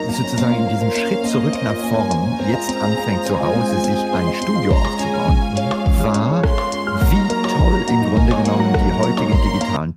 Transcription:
Already playing: A#3 D#4 F#4 A#4
0.09 A#3 C#4 C5 A#5
0.24 C#4 C#5
0.38 A#3 F5, closed hi-hat
0.52 F4
0.67 A#3 A#4
0.81 A#4 C5
0.95 A#3 F5, closed hi-hat
1.09 C#4 C#5
1.24 A#3 D#5 F5
1.38 C#4
1.53 A#3 A#4, closed hi-hat
1.67 F4 C5
1.82 A#3 G#5
1.96 A#4 C#5
2.11 A#3 F5, closed hi-hat
2.25 C#4
2.39 G#3 C4 F4 C5 D#5 A#5
2.54 F4 D#5
2.68 C4, closed hi-hat
2.82 G#4 F5
2.97 C4 G#5
3.12 C5
3.26 C4 C5 G#5, closed hi-hat
3.40 F4 D#5
3.55 C4
3.69 F4 F5
3.84 C4 G#5, closed hi-hat
3.98 G#4
4.13 C4 C5 C6
4.27 C5 D#5
4.41 C4, closed hi-hat
4.56 F4 F5
4.70 C#4 F4 C#5 A#5, kick
4.84 G#4 F5, percussion blips
4.99 C#4 G#5, closed hi-hat
5.13 C#5 F6
5.27 C#4 C#6, kick
5.42 F5
5.56 C#4 C#5 F5, closed hi-hat
5.71 G#4 F5, percussion blips
5.85 C#4, kick
6.00 G#4 F6
6.14 C#4 C#6, closed hi-hat
6.29 C#5
6.43 C#4 C#5 C6, kick, cross-stick
6.58 F5, percussion blips
6.72 C#4, closed hi-hat
6.86 G#4 F6
7.01 F#3 A#3 D#4 F#5 A#5, kick
7.15 D#4
7.30 A#3 A#4, closed hi-hat
7.44 F#4 C#5, percussion blips
7.59 A#3, kick
7.73 A#4 A#5
7.87 A#3 F#5, closed hi-hat
8.02 D#4
8.16 A#3 A#4 G#5, kick
8.30 D#4 C#5, percussion blips
8.45 A#3 F#5, closed hi-hat
8.60 F#4 A#5
8.74 A#3 F#5 A#5, kick, cross-stick
8.89 A#4
9.03 A#3 A#4, closed hi-hat
9.17 D#4 C#5, percussion blips
9.32 A#3 C#4 C5 C6, kick
9.46 C#4 A#5
9.61 A#3 F5 A#5, closed hi-hat

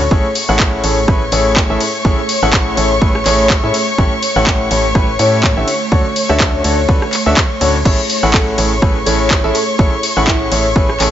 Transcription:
Already playing: A3 C#5
0.11 A1 A2 C#4 E4 G#4 A4 C#5 C#6, kick
0.35 open hi-hat, ride
0.49 A1 A2 C#4 E4 G#4 A4 F#5
0.60 kick, clap
0.84 A1 A2 C#4 E4 G#4 A4 C#5, open hi-hat, ride
1.08 A1 A2 C#4 E4 G#4 A4 B4, kick, cross-stick
1.32 A1 A2 C#4 E4 G#4 A4 C#5, open hi-hat, ride
1.56 kick, clap
1.70 A1 A2 C#4 E4 G#4 A4 E5
1.80 open hi-hat, ride
2.05 A1 A2 C#4 E4 G#4 A4 C#5, kick
2.29 open hi-hat, ride
2.42 A1 A2 C#4 E4 G#4 A4 F#5
2.53 kick, clap
2.77 A1 A2 C#4 E4 G#4 A4 C#5, open hi-hat, ride
3.02 A1 A2 C#4 E4 G#4 A4 B4, kick
3.15 cross-stick
3.26 A1 A2 C#4 E4 G#4 A4 C#5, clap, open hi-hat, ride
3.50 kick, clap
3.63 A2 C#4 E4 G#4 A4 E5
3.74 open hi-hat, ride
3.98 A1 A2 C#4 E4 G4 A4 C#5, kick
4.22 open hi-hat, ride
4.36 A1 A2 C#4 E4 G4 A4 F#5
4.47 kick, clap
4.71 A1 A2 C#4 E4 G4 A4 C#5, open hi-hat, ride
4.95 A1 A2 C#4 E4 G4 A4 B4, kick, cross-stick
5.19 A2 C#4 E4 G4 A4 C#5, open hi-hat, ride
5.43 kick, clap
5.57 A1 D3 C#4 E4 G4 A4 E5
5.68 open hi-hat, ride
5.92 D2 D3 C#4 D4 F#4 A4 C#5, kick
6.16 open hi-hat, ride
6.29 D2 D3 C#4 D4 F#4 A4 E5, cross-stick
6.40 kick, clap
6.64 D2 D3 C#4 D4 F#4 A4 C#5, open hi-hat, ride
6.88 D2 D3 C#4 D4 F#4 A4 B4, kick
7.02 cross-stick
7.13 clap, open hi-hat, ride
7.26 D2 D3 C#4 D4 F#4 A4 E5
7.37 kick, clap
7.61 D2 A2 C#4 D4 F#4 A4 C#5, open hi-hat, ride
7.85 A1 A2 C#4 E4 G#4 A4 C#5 C#6, kick, crash
8.10 open hi-hat, ride
8.23 A1 A2 C#4 E4 G#4 A4 F#5
8.34 A4, kick, clap
8.58 A1 A2 C#4 E4 G#4 A4 C#5, open hi-hat, ride
8.82 A1 A2 C#4 E4 G#4 A4 B4, kick, cross-stick
9.06 A1 A2 C#4 E4 G#4 A4 C#5, open hi-hat, ride
9.31 kick, clap
9.44 A1 A2 C#4 E4 G#4 A4 E5
9.55 A4, open hi-hat, ride
9.79 A1 A2 C#4 E4 G#4 A4 C#5, kick
10.03 open hi-hat, ride
10.17 A1 A2 C#4 E4 G#4 A4 F#5
10.27 E4, kick, clap
10.52 A1 A2 C#4 E4 G#4 A4 C#5, open hi-hat, ride
10.76 A1 A2 C#4 E4 G#4 A4 B4, kick
10.89 cross-stick
11.00 A1 A2 C#4 E4 G#4 A4 C#5, clap, open hi-hat, ride

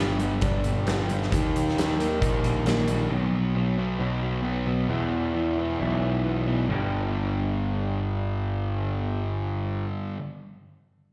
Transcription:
Already playing: G1 G2 D3 B3
0.00 G3
0.18 G2 D3 G3 B3, closed hi-hat
0.41 G1 G2 D3 G3 D4, kick, closed hi-hat
0.64 G3, closed hi-hat
0.86 G2 D3 G3 B3, snare, closed hi-hat
1.09 G2 D3 G3, closed hi-hat
1.22 snare
1.32 D#2 D#3 A#3 D#4, kick, closed hi-hat
1.56 closed hi-hat
1.69 snare
1.75 D#3 G3 A#3 D#4, closed hi-hat
1.79 snare
1.99 D#3 A#3 D#4, closed hi-hat
2.21 A#1 D#3 A#3 D#4, kick, closed hi-hat
2.44 G3, closed hi-hat
2.66 D#3 A#3 D#4, snare, closed hi-hat
2.88 D#3 G3 A#3 D#4, closed hi-hat
3.11 B1 B2 F#3 B3
3.55 B2 F#3 B3
3.76 B2 F#3 B3
3.99 B1 B2 F#3 B3 D#4
4.23 F#3
4.43 B2 F#3 B3
4.66 B2 F#3 B3
4.88 E2 B2 E3
5.34 E2 B2 E3
5.57 E2 B2 E3 B3
5.80 B1 E2 B2 E3 E4
6.02 E3
6.24 E2 B2 E3 B3
6.47 E2 B2 E3
6.67 G1 G2 D3 B3
6.71 G3 D4 G4

